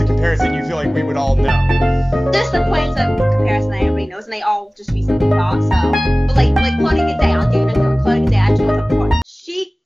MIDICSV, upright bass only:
0, 0, Header, 1, 2, 480
1, 0, Start_track
1, 0, Tempo, 424628
1, 1666, Time_signature, 4, 2, 24, 8
1, 10421, End_track
2, 0, Start_track
2, 0, Title_t, "Upright bass"
2, 0, Program_c, 0, 32
2, 0, Note_on_c, 0, 32, 87
2, 411, Note_off_c, 0, 32, 0
2, 461, Note_on_c, 0, 39, 83
2, 908, Note_off_c, 0, 39, 0
2, 946, Note_on_c, 0, 32, 72
2, 1392, Note_off_c, 0, 32, 0
2, 1436, Note_on_c, 0, 30, 86
2, 1654, Note_off_c, 0, 30, 0
2, 1674, Note_on_c, 0, 29, 89
2, 2348, Note_off_c, 0, 29, 0
2, 2406, Note_on_c, 0, 36, 70
2, 2844, Note_off_c, 0, 36, 0
2, 2877, Note_on_c, 0, 29, 71
2, 3320, Note_off_c, 0, 29, 0
2, 3353, Note_on_c, 0, 30, 88
2, 3576, Note_off_c, 0, 30, 0
2, 3592, Note_on_c, 0, 32, 87
2, 4268, Note_off_c, 0, 32, 0
2, 4314, Note_on_c, 0, 39, 70
2, 4537, Note_off_c, 0, 39, 0
2, 5519, Note_on_c, 0, 32, 85
2, 5857, Note_off_c, 0, 32, 0
2, 5882, Note_on_c, 0, 32, 84
2, 6208, Note_off_c, 0, 32, 0
2, 6235, Note_on_c, 0, 32, 76
2, 6456, Note_off_c, 0, 32, 0
2, 6470, Note_on_c, 0, 39, 92
2, 6811, Note_off_c, 0, 39, 0
2, 6840, Note_on_c, 0, 29, 82
2, 7186, Note_on_c, 0, 37, 104
2, 7203, Note_off_c, 0, 29, 0
2, 7410, Note_off_c, 0, 37, 0
2, 7434, Note_on_c, 0, 39, 104
2, 7772, Note_off_c, 0, 39, 0
2, 7797, Note_on_c, 0, 39, 83
2, 8123, Note_off_c, 0, 39, 0
2, 8154, Note_on_c, 0, 39, 77
2, 8373, Note_off_c, 0, 39, 0
2, 8390, Note_on_c, 0, 34, 89
2, 8728, Note_off_c, 0, 34, 0
2, 8756, Note_on_c, 0, 36, 95
2, 9108, Note_off_c, 0, 36, 0
2, 9108, Note_on_c, 0, 39, 109
2, 9328, Note_off_c, 0, 39, 0
2, 9348, Note_on_c, 0, 32, 96
2, 9685, Note_off_c, 0, 32, 0
2, 9708, Note_on_c, 0, 32, 83
2, 10035, Note_off_c, 0, 32, 0
2, 10061, Note_on_c, 0, 32, 84
2, 10283, Note_off_c, 0, 32, 0
2, 10305, Note_on_c, 0, 39, 89
2, 10421, Note_off_c, 0, 39, 0
2, 10421, End_track
0, 0, End_of_file